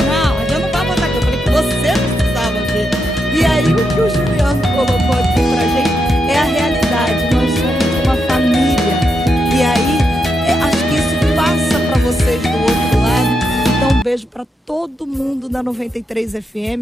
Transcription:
Already playing: A3 F#4 G#4 C#5
0.00 F#1 C#5, snare, closed hi-hat
0.24 F#1, kick, closed hi-hat
0.49 F#1, closed hi-hat
0.73 F#1 B4, closed hi-hat
0.97 F#1, snare, closed hi-hat
1.22 F#1, kick, closed hi-hat
1.45 B1 B2 B3 F#4 G#4 D#5, kick, closed hi-hat
1.71 B1, closed hi-hat
1.95 B1 C#5, snare, closed hi-hat
2.19 B1 D#5, kick, closed hi-hat
2.44 B1, closed hi-hat
2.68 B1, closed hi-hat
2.92 B1, snare, closed hi-hat
3.17 B1, closed hi-hat
3.40 B1 B2 B3 F#4 G#4 D#5, kick, snare, closed hi-hat
3.54 snare
3.66 B1, closed hi-hat
3.78 snare
3.90 B1, closed hi-hat, high tom
4.14 B1, closed hi-hat, high tom
4.27 mid tom
4.39 B1, kick, closed hi-hat
4.51 mid tom
4.63 B1 F#5, closed hi-hat, mid tom
4.88 B1, closed hi-hat, mid tom
5.00 floor tom
5.12 B1, floor tom, open hi-hat
5.24 floor tom
5.35 E2 E3 B3 E4 G#4 B4 G#5, kick, closed hi-hat, crash
5.61 E2, closed hi-hat
5.85 E2 G#5, snare, closed hi-hat, tambourine
6.10 E2, kick, closed hi-hat
6.34 E2 E5, closed hi-hat
6.59 E2, closed hi-hat
6.72 D#5
6.83 E2 D#5, snare, closed hi-hat, tambourine
7.07 E2, closed hi-hat
7.31 E2 E3 B3 D#4 E4 G#4 B4 D#5, kick, closed hi-hat
7.56 E2 C#5, closed hi-hat
7.80 E2, snare, closed hi-hat, tambourine
8.05 E2, kick, closed hi-hat
8.29 E2 D#5, closed hi-hat
8.54 E2 F#5, closed hi-hat
8.78 E2, snare, closed hi-hat, tambourine
9.02 E2, kick, closed hi-hat
9.26 E2 E3 B3 E4 G#4 G#5, kick, closed hi-hat
9.51 E2, closed hi-hat
9.75 E2 G#5, snare, closed hi-hat, tambourine
10.00 E2, kick, closed hi-hat
10.24 E2 E5, closed hi-hat
10.49 E2, closed hi-hat
10.73 E2 D#5, snare, closed hi-hat, tambourine
10.97 E2, closed hi-hat
11.21 E2 E3 B3 D#4 E4 G#4 D#5, kick, closed hi-hat
11.46 E2, closed hi-hat
11.70 E2, snare, closed hi-hat, tambourine
11.95 E2, kick, closed hi-hat
12.20 E2, kick, closed hi-hat
12.44 E2 G#5, closed hi-hat
12.68 E2, snare, closed hi-hat, tambourine
12.92 B1 B2 B3 D#4 F#4 A4 D#5, kick, open hi-hat
13.17 A5, closed hi-hat
13.41 B1, closed hi-hat
13.65 B1 A5, snare, closed hi-hat, tambourine
13.90 B1, kick, closed hi-hat

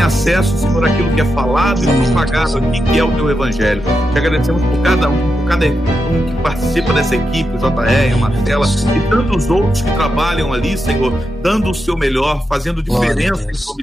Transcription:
Already playing: G1 G3 A#3 G4 D5
0.12 G1 G2 A#3 D4 A#4
0.36 G1 G2 A#3 G4
0.61 G1 G2 A#3 D4 A#4
0.86 G1 G2 A#3 G4 D5
1.11 G1 G2 A#3 D4 A#4
1.61 G1 G2 A#3 D4 A#4
1.86 D#1 D#2 G3 A#3 G4 D#5
2.11 D#2 A#3 D#4 A#4
2.36 D#2 A#3 G4
2.61 D#2 A#3 D#4 A#4
2.86 D#2 A#3 G4 D#5
3.11 D#2 A#3 D#4 A#4
3.62 D#2 A#3 D#4 A#4
3.86 B1 B2 F#3 B3 D4 F#4 B4 D5
4.11 B1 B2 B3 D4 B4
4.36 B1 B2 B3 F#4
4.61 B1 B2 B3 D4 B4
4.86 B1 B2 B3 F#4 D5
5.11 B1 B2 B3 D4 B4
5.62 B1 B2 B3 D4 B4
5.86 E1 E2 G3 B3 G4 E5
6.11 E1 E2 B3 E4 B4
6.36 E1 E2 B3 G4
6.61 E1 E2 B3 E4 B4
6.86 E1 E2 B3 G4 E5
7.12 E1 E2 B3 E4 B4
7.62 E1 E2 B3 E4 B4
7.87 G1 G2 A#3 G4 D5
8.12 G1 G2 A#3 D4 A#4
8.37 G1 G2 A#3 G4
8.62 G1 G2 A#3 D4 A#4
8.87 G1 G2 A#3 G4 D5
9.12 G1 G2 A#3 D4 A#4
9.61 G1 G2 A#3 D4 A#4
9.86 D#1 D#2 G3 A#3 G4 D#5
10.11 D#2 A#3 D#4 A#4
10.36 D#2 A#3 G4
10.61 D#2 A#3 D#4 A#4
10.86 D#2 A#3 G4 D#5
11.11 D#2 A#3 D#4 A#4
11.61 D#2 A#3 D#4 A#4
11.87 E1

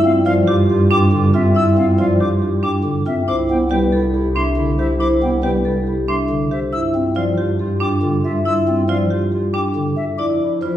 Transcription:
Already playing: G2 E4 E5
0.05 C4 F4 F5
0.26 F3 F4 D5 F5
0.47 F4 G4 D6
0.70 F4 G4
0.90 D4 F4 G5 D6
1.12 D3 F4
1.34 C4 F4 E5
1.55 E4 F4 E5 E6
1.77 C4 F4 F5
1.98 F3 F4 D5 F5
2.20 F4 G4 D6
2.41 F4 G4
2.63 D4 F4 G5 D6
2.84 D3 F4
3.06 C4 F4 E5
3.28 C2 E4 C5 D6
3.49 B3 E4 G5
3.71 G3 E4 G4 B4 G5
3.92 E4 A4
4.13 E4 G4
4.35 D4 E4 E5 C6
4.57 D3 E4
4.78 E4 G4 C5 E5
4.99 E4 C5 D6
5.21 B3 E4 G5
5.43 G3 E4 G4 B4 G5
5.65 E4 A4
5.86 E4 G4
6.08 D4 E4 E5 C6
6.30 D3 E4
6.51 G4 C5 E5
6.73 G2 E4 F4 E5 E6
6.94 C4 F4
7.15 F3 F4 D5 F5
7.37 F4 G4
7.59 F4 G4
7.80 D4 F4 G5 D6
8.03 D3 F4
8.24 F4 E5
8.45 E4 F4 E5 E6
8.68 C4 F4
8.88 F3 F4 D5 F5
9.10 F4 G4
9.32 F4 G4
9.53 D4 F4 G5 D6
9.75 D3 F4
9.96 E5
10.18 F2 E4 D5 D6
10.41 E4
10.61 F3 E4 F4 C5

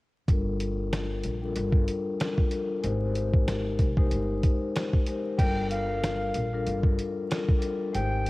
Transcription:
0.28 G1 G3 D4 F4 A4 A#4, kick, closed hi-hat
0.60 closed hi-hat
0.93 snare, closed hi-hat
1.24 A#1, closed hi-hat
1.42 G3 D4 F4 A4 A#4
1.56 G1, closed hi-hat
1.73 kick
1.88 closed hi-hat
2.18 G3 D4 F4 A4 A#4, snare, closed hi-hat
2.38 kick
2.48 G3 D4 F4 A4 A#4, closed hi-hat
2.82 G#1 G#3 D#4 G4 A#4 C5, closed hi-hat
3.15 closed hi-hat
3.34 kick
3.48 snare, closed hi-hat
3.79 C2, kick, closed hi-hat
3.97 G#3 D#4 G4 A#4 C5, kick
4.11 G1, closed hi-hat
4.43 kick, closed hi-hat
4.76 snare, closed hi-hat
4.93 kick
5.06 G#3 D#4 G4 A#4 C5, closed hi-hat
5.38 G1 G3 D4 F4 A4 A#4 G5, kick, closed hi-hat, crash
5.70 F5, closed hi-hat
6.04 snare, closed hi-hat
6.34 A#1, closed hi-hat
6.53 G3 D4 F4 A4 A#4
6.67 G1, closed hi-hat
6.83 kick
6.99 closed hi-hat
7.29 G3 D4 F4 A4 A#4, snare, closed hi-hat
7.49 kick
7.59 G3 D4 F4 A4 A#4, closed hi-hat
7.93 G#1 G#3 D#4 G4 A#4 C5 G5, closed hi-hat
8.26 closed hi-hat

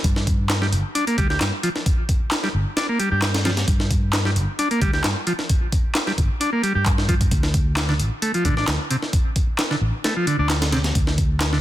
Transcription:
0.04 G2, kick, closed hi-hat
0.16 snare
0.27 kick, closed hi-hat
0.50 snare, clap, closed hi-hat
0.62 G3, snare
0.72 G1, closed hi-hat
0.95 D4, closed hi-hat
1.07 A#3, closed hi-hat
1.18 D2 G3, kick, closed hi-hat
1.30 G4, snare
1.41 G2, snare, clap, closed hi-hat
1.63 F3, closed hi-hat
1.76 snare
1.86 kick, closed hi-hat
2.09 kick, closed hi-hat
2.31 snare, clap, closed hi-hat
2.43 G3, snare
2.54 G1
2.77 D4, snare, closed hi-hat
2.89 A#3
2.99 G3, closed hi-hat
3.11 G2 G4
3.22 snare, clap, closed hi-hat
3.34 snare, closed hi-hat
3.45 F3, snare, closed hi-hat
3.57 snare, closed hi-hat
3.68 G2, kick, closed hi-hat
3.80 snare
3.91 kick, closed hi-hat
4.13 snare, clap, closed hi-hat
4.25 G3, snare
4.36 G1, closed hi-hat
4.59 D4, closed hi-hat
4.71 A#3, closed hi-hat
4.81 D2 G3, kick, closed hi-hat
4.93 G4, snare
5.04 G2, snare, clap, closed hi-hat
5.27 F3, closed hi-hat
5.39 snare
5.49 kick, closed hi-hat
5.72 kick, closed hi-hat
5.95 snare, clap, closed hi-hat
6.07 G3, snare
6.18 G1, kick, closed hi-hat
6.40 D4, closed hi-hat
6.53 A#3
6.63 G3, closed hi-hat
6.75 G2 G4
6.86 kick, clap, closed hi-hat
6.98 snare
7.09 F3, kick, closed hi-hat
7.21 kick, closed hi-hat
7.31 D2, kick, closed hi-hat
7.43 snare
7.54 kick, closed hi-hat
7.77 snare, clap, closed hi-hat
7.89 D3, snare
7.99 A1, closed hi-hat
8.22 A3, closed hi-hat
8.34 F3, closed hi-hat
8.45 A1 D3, kick, closed hi-hat
8.57 D4, snare
8.67 D2, snare, clap, closed hi-hat
8.90 C3, closed hi-hat
9.02 snare
9.13 kick, closed hi-hat
9.36 kick, closed hi-hat
9.59 snare, clap, closed hi-hat
9.71 D3, snare
9.81 A1
10.04 A3, snare, closed hi-hat
10.16 F3
10.27 D3, closed hi-hat
10.39 D2 D4
10.50 snare, clap, closed hi-hat
10.62 snare, closed hi-hat
10.72 C3, snare, closed hi-hat
10.84 snare, closed hi-hat
10.95 D2, kick, closed hi-hat
11.07 snare
11.18 kick, closed hi-hat
11.41 snare, clap, closed hi-hat
11.53 D3, snare

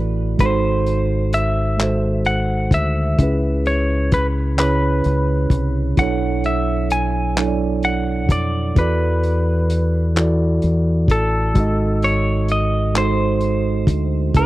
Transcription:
Already playing: A1 E3 E4 F#4 A4 D5
0.38 G#1 G#3 D#4 F#4 C5, kick, closed hi-hat
0.42 A4 C5
0.86 closed hi-hat
1.33 E5, closed hi-hat
1.77 D#3 G#3 F#4, clap, closed hi-hat
1.82 A4 C5
2.25 F#5, closed hi-hat
2.71 D2 E5, kick, closed hi-hat
3.17 C#2 C#3 C#4 E4, kick, closed hi-hat
3.21 G#4 B4
3.66 C#5, closed hi-hat
4.12 B4, kick, closed hi-hat
4.56 C#3 C#4 E4 B4, clap, closed hi-hat
4.61 G#4 C#5
5.04 C#2, closed hi-hat
5.50 C2, kick, closed hi-hat
5.96 B1 B2 F#3 D4 E4 F#5, kick, closed hi-hat
6.01 A4 C#5
6.44 E5, closed hi-hat
6.90 G#5, closed hi-hat
7.35 B2 F#3 D4 E4, clap, closed hi-hat
7.40 A4 C#5
7.47 D5
7.83 F#5, closed hi-hat
8.29 F2 D5, kick, closed hi-hat
8.75 E2 E3 E4 F#4 B4, kick, closed hi-hat
8.79 A4 D5
9.24 closed hi-hat
9.70 closed hi-hat
10.15 E3 E4 F#4, clap, closed hi-hat
10.19 A4 D5
10.62 E2, closed hi-hat
11.08 A1 A4, kick, closed hi-hat
11.54 G#1 G#3 D#4 F#4, kick, closed hi-hat
11.59 A4 D#5
12.02 C#5, closed hi-hat
12.48 D#5, closed hi-hat
12.94 G#3 D#4 F#4 C5, clap, closed hi-hat
12.99 A4 C5
13.41 closed hi-hat
13.87 D2, kick, closed hi-hat
14.33 C#2 C#3 C#4 E4 B4, kick, closed hi-hat
14.37 G#4 B4

